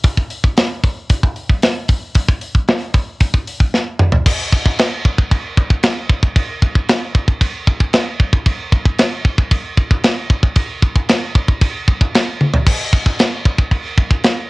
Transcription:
0.04 kick loud
0.04 open hi-hat medium
0.17 kick medium
0.30 open hi-hat medium
0.44 kick medium
0.57 snare loud
0.57 open hi-hat medium
0.84 kick medium
0.84 open hi-hat soft
1.09 kick medium
1.09 open hi-hat medium
1.23 kick medium
1.36 open hi-hat soft
1.49 kick medium
1.62 snare loud
1.62 open hi-hat medium
1.88 kick medium
1.88 open hi-hat medium
2.15 kick loud
2.15 open hi-hat medium
2.29 kick medium
2.41 open hi-hat medium
2.55 kick medium
2.68 snare loud
2.68 open hi-hat medium
2.94 kick medium
2.94 open hi-hat soft
3.20 kick medium
3.20 open hi-hat medium
3.34 kick medium
3.47 open hi-hat medium
3.60 kick medium
3.74 snare medium
3.99 mid tom medium
4.12 floor tom medium
4.26 kick loud
4.26 crash loud
4.26 crash medium
4.53 kick loud
4.66 kick medium
4.79 snare loud
4.79 crash medium
5.05 kick medium
5.18 kick medium
5.31 kick medium
5.31 crash medium
5.57 kick medium
5.70 kick medium
5.83 snare loud
5.83 crash medium
6.10 kick medium
6.23 kick medium
6.36 kick loud
6.36 crash medium
6.62 kick medium
6.75 kick medium
6.88 snare loud
6.88 crash medium
7.15 kick medium
7.28 kick medium
7.41 kick medium
7.41 crash medium
7.67 kick loud
7.80 kick medium
7.93 snare loud
7.93 crash medium
8.20 kick medium
8.33 kick medium
8.46 kick loud
8.46 crash medium
8.72 kick loud
8.86 kick medium
8.98 snare loud
8.98 crash medium
9.25 kick medium
9.38 kick medium
9.51 kick loud
9.51 crash medium
9.78 kick medium
9.91 kick medium
10.04 snare loud
10.04 crash medium
10.30 kick medium
10.43 kick medium
10.55 kick loud
10.55 crash medium
10.82 kick medium
10.96 kick medium
11.09 snare loud
11.09 crash medium
11.35 kick medium
11.48 kick medium
11.61 kick loud
11.61 crash medium
11.88 kick medium
12.01 kick medium
12.14 snare loud
12.14 crash medium
12.41 high tom medium
12.54 floor tom medium
12.67 kick loud
12.67 crash loud
12.67 crash medium
12.93 kick loud
13.06 kick medium
13.19 snare loud
13.19 crash medium
13.45 kick medium
13.58 kick medium
13.71 kick medium
13.71 crash medium
13.98 kick loud
14.11 kick medium
14.24 snare loud
14.24 crash medium

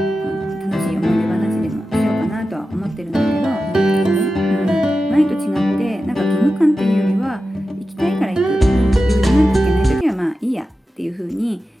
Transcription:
0.00 0.20 C3 soft
0.00 0.21 E3 soft
0.00 0.21 G3 soft
0.00 0.98 G4 medium
0.26 0.39 C3 soft
0.26 0.41 E3 soft
0.26 0.42 G3 soft
0.40 0.65 C3 soft
0.40 0.66 E3 medium
0.40 0.67 G3 medium
0.71 0.86 C3 medium
0.71 0.88 E3 medium
0.71 0.88 G3 medium
0.71 0.88 C4 medium
0.71 0.89 E4 medium
0.71 0.89 C5 medium
0.87 1.01 C3 soft
0.87 1.01 E3 soft
0.87 1.02 G3 soft
1.02 1.61 A2 medium
1.02 1.62 E3 medium
1.02 1.63 A3 medium
1.02 1.63 C4 medium
1.02 1.63 E4 medium
1.02 1.63 A4 medium
1.62 1.87 A2 medium
1.62 1.87 E3 medium
1.91 2.22 A2 medium
1.91 2.22 E3 medium
1.91 2.23 A3 medium
1.91 2.23 C4 medium
1.91 2.23 E4 medium
1.91 2.23 A4 medium
2.23 2.38 A2 medium
2.23 2.40 E3 medium
2.23 2.40 A3 medium
2.40 2.63 A2 soft
2.40 2.64 E3 soft
2.40 2.64 A3 soft
2.70 2.82 A2 medium
2.70 2.84 E3 soft
2.70 2.85 A3 medium
2.84 3.08 A2 medium
2.84 3.09 E3 medium
2.84 3.09 A3 medium
3.13 3.29 A2 medium
3.13 3.30 E3 medium
3.13 3.31 A3 medium
3.13 3.30 C4 medium
3.13 3.43 D4 medium
3.13 3.31 E4 medium
3.13 3.31 A4 medium
3.30 3.54 A2 soft
3.30 3.54 E3 soft
3.30 3.55 A3 soft
3.44 3.74 E4 medium
3.60 3.74 A2 soft
3.60 3.75 E3 soft
3.60 3.73 A3 soft
3.74 4.03 G3 medium
3.74 4.05 D4 medium
3.74 4.05 G4 loud
3.74 4.05 G4 medium
3.74 4.05 B4 medium
4.05 4.30 G3 soft
4.05 4.31 D4 medium
4.05 4.67 F4 medium
4.35 4.63 G3 medium
4.35 4.66 D4 medium
4.35 4.66 G4 medium
4.35 4.66 B4 medium
4.64 4.79 G3 medium
4.64 4.82 D4 medium
4.64 4.82 E4 medium
4.80 5.05 G3 soft
4.80 5.06 D4 soft
4.80 5.84 D4 medium
5.10 5.23 G3 soft
5.10 5.26 D4 soft
5.24 5.50 G3 medium
5.24 5.52 D4 medium
5.55 5.70 G3 medium
5.55 5.73 D4 medium
5.55 5.73 G4 medium
5.55 5.74 B4 medium
5.72 5.96 G3 soft
5.72 5.98 D4 medium
6.02 6.14 G3 soft
6.02 6.15 D4 medium
6.15 6.45 G3 medium
6.15 6.47 D4 medium
6.15 6.48 G4 medium
6.15 6.48 B4 medium
6.46 6.72 G3 medium
6.46 6.74 D4 medium
6.77 7.05 G3 medium
6.77 7.08 D4 medium
6.77 7.09 G4 medium
6.77 7.09 B4 medium
7.07 7.22 G3 medium
7.07 7.24 D4 medium
7.23 7.48 G3 soft
7.23 7.50 D4 soft
7.55 7.67 G3 medium
7.55 7.69 D4 medium
7.68 7.94 G3 medium
7.68 7.95 D4 medium
7.98 8.14 G3 medium
7.98 8.17 D4 medium
7.98 8.17 G4 medium
7.98 8.17 B4 medium
8.15 8.40 G3 soft
8.15 8.42 D4 soft
8.36 8.95 G4 medium
8.46 8.60 G3 soft
8.46 8.61 D4 soft
8.60 8.87 C2 medium
8.60 8.90 C3 medium
8.60 8.92 E3 medium
8.60 8.92 G3 medium
8.60 8.92 C4 medium
8.60 8.92 E4 medium
8.60 8.92 C5 medium
8.60 kick loud
8.60 shaker medium
8.92 9.43 C2 medium
8.92 9.17 C3 soft
8.92 9.18 E3 soft
8.92 9.18 G3 medium
8.92 9.23 B4 medium
8.92 kick medium
8.92 shaker soft
9.10 shaker soft
9.23 9.53 C3 medium
9.23 9.54 E3 medium
9.23 9.54 G3 medium
9.23 9.54 C4 medium
9.23 9.54 E4 medium
9.23 9.54 A4 medium
9.23 9.54 C5 medium
9.23 cross-stick medium
9.23 shaker medium
9.54 9.79 C2 medium
9.54 9.69 C3 medium
9.54 9.70 E3 medium
9.54 9.71 G3 medium
9.54 10.01 G4 medium
9.54 shaker soft
9.70 9.94 C3 soft
9.70 9.95 E3 soft
9.70 9.95 G3 soft
9.84 10.01 C3 medium
9.84 kick medium
9.84 shaker medium

